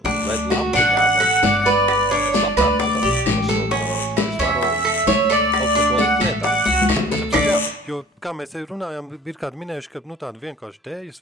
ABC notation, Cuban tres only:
X:1
M:4/4
L:1/8
Q:1/4=132
K:D
V:1 name="Cuban tres"
D2 F D2 A d B- | B D2 B d G2 A | C2 E C2 A c A- | A D2 A d F2 A |
[DAd] z6 z |]